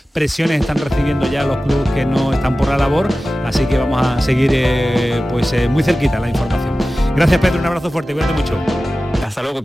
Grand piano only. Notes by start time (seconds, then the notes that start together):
0.91 E4 F4 A4 C5
1.38 E4 F4 A4 D5
1.70 E4 F4 A4 D5
1.86 A2 F4 G4 A4 C#5
2.32 F4 G4 A4 E5
2.79 D4 F4 A4 C5
3.25 D4 F4 A4 C5
3.55 D4 F4 A4 D5
3.70 D4 F4 A4 D5
4.02 A4 C5
4.17 C5 E5
4.48 D5
4.63 G2 D4 F4 G4 B4
5.10 D4 F4 G4 A4
5.41 D4 F4 G4 B4
5.57 D4 F4 G4 D5
5.88 D5 F5
6.06 F5 A5
6.34 E5 G5
6.50 C3 C4 F4 G4 C5
6.97 C4 F4 G4 A#4
7.26 C4 F4 G4 D5
7.42 C3 C4 E4 G4 C5
8.20 C4 E4 G4 C5
8.36 C4 E4 F4 A4
8.67 C4 E4 F4 G4
8.83 C4 F4 G4 E5